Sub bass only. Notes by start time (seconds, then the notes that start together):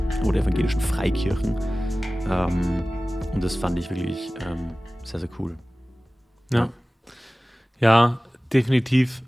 Already playing: D1
0.24 A1
1.30 F#1
3.21 E1
4.40 E1
5.00 B1
6.06 G1
7.84 B1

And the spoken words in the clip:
oder evangelischen Freikirchen. Ähm, und das fand ich wirklich ähm, sehr, sehr cool. Ja, ja definitiv.